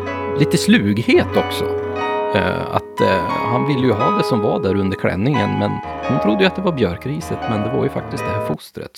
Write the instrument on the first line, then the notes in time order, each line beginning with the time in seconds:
harp
Already playing: F#2 B3 C#4
0.01 G#4
0.06 B4 C#5 E5
1.13 F#2
1.18 B3
1.24 D4
1.28 G#4 B4
1.34 D5 F#5
1.78 G#2
1.83 B3
1.87 C#4
1.92 F#4 D#5
1.98 F#5 A#5
2.97 B5
3.10 G#2
3.14 B3
3.19 C#4
3.25 F#4 C#6
3.30 G#5 A#5
3.79 G#2
3.84 B3
3.89 D#4
3.95 F#4
3.99 G#5 B5 D#6
5.34 F#5 G#5 B5
5.83 D#2
5.87 A#3
5.93 C#4
5.98 F#4
6.03 C#5 D#5 G#5
7.21 D#2
7.27 A#3
7.32 C#4
7.37 F#4
7.42 C#5 D#5 F#5
7.97 A2 A3
8.08 B3
8.12 G4
8.18 A4 B4 D#5